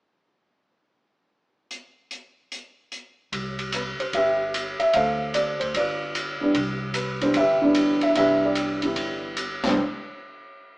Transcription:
1.71 closed hi-hat
2.11 closed hi-hat
2.52 closed hi-hat
2.92 closed hi-hat
3.32 C2, kick, ride
3.59 ride
3.72 B4, hi-hat pedal, ride
3.99 C5, muted upright bass stroke, ride
4.13 G1 G4 B4 E5, kick, ride
4.54 hi-hat pedal, ride
4.79 E5, muted upright bass stroke, ride
4.93 D2 A4 C5 F5, kick, ride
5.34 D5, hi-hat pedal, ride
5.60 D2 C5, ride
5.74 G1 F4 B4 D5, kick, ride
6.15 hi-hat pedal, ride
6.41 E3 G3 B3 D4, muted upright bass stroke
6.54 C2, kick, ride
6.94 B4, hi-hat pedal, ride
7.21 E3 G3 B3 D4 C5, ride
7.34 G1 E5, kick, ride
7.38 G4 B4
7.62 E3 G3 B3 D4
7.75 hi-hat pedal, ride
8.01 E5, muted upright bass stroke, ride
8.15 C2 E3 G3 B3 D4 G4 B4 E5, kick, ride
8.44 G4 B4 D5
8.55 hi-hat pedal, ride
8.82 E3 G3 B3 E4, ride
8.96 G1, kick, ride
9.37 hi-hat pedal, ride
9.64 C2 E3 G3 B3 D4 C5, kick, snare, crash

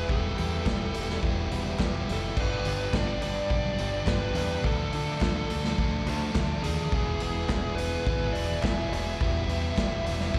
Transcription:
Already playing: B3 B4 E6
0.09 E1 E3 G3 B3 E4 G4 A4 G5, kick
0.37 E2 E3 G3 B3 E4 G4, open hi-hat
0.65 E1 E3 G3 B3 E4 G4, kick, snare, clap
0.94 E1 E3 G3 B3 E4 G4, open hi-hat
1.10 snare
1.23 E1 E3 G3 B3 E4 G4, kick
1.51 E1 E3 G3 B3 E4 G4, open hi-hat
1.79 E1 E3 G3 B3 E4 G4, kick, snare, clap
2.09 F1 E3 G3 B3 E4 G4, snare, open hi-hat
2.13 A4
2.37 G1 G2 D3 G3 B3 D4 G4 B4 D6, kick, crash
2.64 G1 G2 D3 G3 B3 D4 G4, open hi-hat
2.93 G1 G2 D3 G3 B3 D4 G4 D5, kick, snare, clap
3.22 G2 D3 G3 B3 D4 G4 D5, open hi-hat
3.50 B1 G2 D3 G3 B3 D4 G4, kick
3.78 G1 G2 D3 G3 B3 D4 G4, open hi-hat
4.06 G1 G2 D3 G3 B3 D4 G4 B4, kick, snare, clap
4.35 E2 G2 D3 G3 B3 D4 G4, snare, open hi-hat
4.64 D2 D3 F3 A3 D4 A4 F5, kick
4.92 D3 F3 A3 D4 A4, open hi-hat
5.21 D2 D3 F3 A3 D4 A4, kick, snare, clap
5.50 D2 D3 F3 A3 D4 A4, open hi-hat
5.64 snare
5.78 D2 D3 F3 A3 D4 A4, kick
6.06 D2 D3 F3 A3 D4 A4, open hi-hat
6.35 D2 D3 F3 A3 D4, kick, snare, clap
6.39 A4
6.63 D#2 D3 F3 A3 D4 G#4, snare, open hi-hat
6.67 A4
6.92 E1 E3 G#3 B3 E4 G#4 B4 G#5, kick
6.96 E6
7.20 E1 E3 G#3 B3 E4 G#4, open hi-hat
7.49 E1 E3 G#3 B3 E4 G#4, kick, snare, clap
7.75 G#3 B4, open hi-hat
7.79 E3 B3 E4 G#4
8.06 G#1 E3 G#3 B3 E4 G#4, kick
8.33 E1 E3 G#3 B3 D5, open hi-hat
8.37 E4 G#4
8.61 E1 E3 G#3 E5, kick, snare, clap
8.66 B3 E4 G#4
8.89 E1 E3 G#3 E5, open hi-hat
8.94 B3 E4 G#4, snare
9.20 E1 E3 G3 B3 E4 G4 G5, kick
9.47 E2 E3 G3 B3 E4 G4, open hi-hat
9.77 E1 E3 G3 B3 E4 G4, kick, snare, clap
10.04 E1 E3 G3 B3 E4, open hi-hat
10.09 G4
10.20 snare
10.34 E1 E3 G3 B3 E4, kick

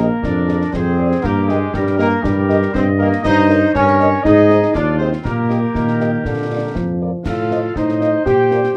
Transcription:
Already playing: A#3 A#4
0.22 F2 D4 D5, concert bass drum, snare
0.48 G#4 D5, snare
0.61 snare
0.73 F2 C4 G#4 C5, concert bass drum, snare
0.99 G#4 D5
1.12 snare
1.23 G2 A#3 G4 A#4, concert bass drum, snare
1.48 G#3 G4 G#4 A#4 D#5, snare
1.73 G2 G3 G4 A#4, concert bass drum, snare
1.87 snare
1.98 A#3 G4 A#4 D#5, snare
2.23 G2 G3 G4, concert bass drum, snare
2.49 G4 A#4 D#5, snare
2.62 snare
2.73 G2 C4 C5 D#5, concert bass drum, snare
2.98 A#3 G4 A#4 D#5
3.12 snare
3.24 G2 D#4 C5 D#5, concert bass drum, snare, crash
3.50 A#4 C#5 D#5, snare
3.74 G2 C#4 A#4 C#5, concert bass drum, snare
3.87 snare
4.00 A#4 C#5 D#5, snare
4.24 G#2 D#4 G#4 D#5, concert bass drum, snare
4.50 G#4 C5 D#5, snare
4.63 snare
4.74 D#2 D4 F4 D5, concert bass drum, snare
4.99 C4 G#4 C5 D#5
5.13 snare
5.24 A#2 A#3 G4 A#4, concert bass drum, snare
5.50 G4 A#4 D#5, snare
5.74 A#2 D#3, concert bass drum, snare
5.88 snare
6.00 G4 A#4 D#5, snare
6.24 A#2 D3, concert bass drum, snare
6.50 F4 A#4 D5
6.74 F2 F3, concert bass drum, snare
7.01 F4 A#4 D5
7.25 A2 F4 A4 F5, concert bass drum, snare, crash
7.51 F4 C5 D#5, snare
7.75 A2 D#4 C5 D#5, concert bass drum, snare
7.89 snare
8.01 F4 C5 D#5, snare
8.25 A#2 G4 G5, concert bass drum, snare
8.51 F4 A#4 D5, snare
8.64 snare

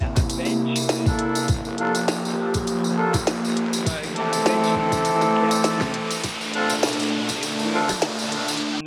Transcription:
Already playing: C3 A#3 E4, riser
0.00 kick, closed hi-hat
0.16 kick, snare, closed hi-hat, tambourine
0.29 closed hi-hat, tambourine
0.45 snare, tambourine
0.76 closed hi-hat, tambourine
0.89 snare, closed hi-hat, tambourine
1.06 A#3 D4 E4 A4, kick, tambourine
1.19 closed hi-hat
1.35 E2, closed hi-hat, tambourine
1.48 G1 F3 G4, kick, closed hi-hat, tambourine
1.65 tambourine
1.78 A#3 D4 F4 A4, closed hi-hat
1.95 closed hi-hat, tambourine
2.08 A#1, snare, closed hi-hat, tambourine
2.25 tambourine
2.54 kick, closed hi-hat, tambourine
2.67 A#1, closed hi-hat, tambourine
2.84 tambourine
2.97 A#3 D4 F4 A4
3.14 G1, kick, snare, closed hi-hat, tambourine
3.27 snare, closed hi-hat, tambourine
3.44 tambourine
3.57 closed hi-hat
3.73 closed hi-hat, tambourine
3.86 E3 A3, kick, closed hi-hat, tambourine
4.03 F2, tambourine
4.16 C2 C4 E4 G4 A4, closed hi-hat
4.33 C2, closed hi-hat, tambourine
4.46 snare, closed hi-hat, tambourine
4.64 tambourine
4.75 kick
4.92 kick, closed hi-hat, tambourine
5.05 closed hi-hat, tambourine
5.21 A1, snare, tambourine
5.51 closed hi-hat, tambourine
5.64 snare, closed hi-hat, tambourine
5.81 kick, snare, tambourine
5.94 closed hi-hat
6.11 closed hi-hat, tambourine
6.24 A#1 A#2 A3 D4, kick, closed hi-hat, tambourine
6.41 tambourine
6.53 C4 D4 F4 A4, closed hi-hat
6.69 closed hi-hat, tambourine
6.83 D2, snare, closed hi-hat, tambourine
6.89 closed hi-hat
6.93 closed hi-hat
6.99 closed hi-hat, tambourine
7.03 closed hi-hat
7.09 closed hi-hat
7.29 kick, closed hi-hat, tambourine
7.43 D2, closed hi-hat, tambourine
7.59 tambourine
7.73 C4 D4 F4 A4
7.89 A#1, kick, snare, closed hi-hat, tambourine
8.02 snare, closed hi-hat, tambourine
8.19 tambourine
8.32 closed hi-hat
8.48 closed hi-hat, tambourine
8.57 closed hi-hat
8.62 C3 A#3 E4

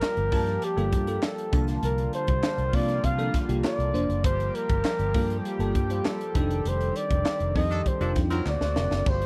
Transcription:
Already playing: F3 G3 A#3 G4 A#4
0.02 snare, clap
0.17 G1, closed hi-hat
0.31 G2 G3 A#3 F4 A5, kick, open hi-hat
0.47 snare, closed hi-hat
0.62 G4, closed hi-hat
0.77 G1 G3 A#3 F4 A4, closed hi-hat
0.92 G2, kick, closed hi-hat
1.07 G3 A#3 F4 A4, closed hi-hat
1.23 A4, snare, clap
1.38 closed hi-hat
1.52 C2 D3 F3 G3 A#3 D4 F4 A5, kick, closed hi-hat
1.68 snare, closed hi-hat
1.83 C2 A#4, closed hi-hat
1.98 closed hi-hat
2.13 C5, closed hi-hat
2.27 C2, kick, closed hi-hat
2.43 snare, clap
2.58 C2, closed hi-hat
2.73 C3 F3 A#3 D4 F4 D5, kick, open hi-hat
2.88 snare, closed hi-hat
3.04 C3 F5, kick, closed hi-hat
3.18 F3 A#3 D4 A4, closed hi-hat
3.34 kick, snare, closed hi-hat
3.48 C2 F3 A#3 D4 G4, closed hi-hat
3.64 D5, snare, clap
3.79 C2, closed hi-hat
3.93 F1 F3 A#3 D4 C5, closed hi-hat
4.09 F#1, closed hi-hat
4.24 G1 F3 G3 G4 C5, kick, closed hi-hat
4.40 closed hi-hat
4.55 A#4, closed hi-hat
4.69 G1, kick, closed hi-hat
4.84 snare, clap
4.99 G1, closed hi-hat
5.14 G2 G3 A#3 F4 A4, kick, open hi-hat
5.30 closed hi-hat
5.39 A4
5.45 G4, closed hi-hat
5.59 G1 G3 A#3 F4 A4, closed hi-hat
5.75 G2, kick, closed hi-hat
5.89 G3 A#3 F4 C5, closed hi-hat
6.05 A4, snare, clap
6.21 closed hi-hat
6.35 F1 D#3 G3 C4 D4 D#4 A4, kick, closed hi-hat
6.51 closed hi-hat
6.65 F1 C5, closed hi-hat
6.81 closed hi-hat
6.96 D5, closed hi-hat
7.10 F1, kick, closed hi-hat
7.25 snare, clap
7.40 F1, closed hi-hat
7.55 F2 G3 C4 D#4 A4 D#5, kick, open hi-hat
7.71 D#3 D4 A4, snare, closed hi-hat
7.86 C5, kick, closed hi-hat
8.01 F1 D#3 G3 D4 D#4 F4 A4, closed hi-hat
8.16 F2, kick, snare, closed hi-hat
8.30 F#3 G3 C4 D4 D#4 F4 A#4, closed hi-hat
8.45 D2 D3 A#3 C4 F#4 D5, snare, clap
8.61 D2, snare
8.76 F1 F#3 C4 D4 A#4, snare
8.91 F#1, snare
9.06 G1 F3 G3 G4 C5, kick, splash
9.22 closed hi-hat

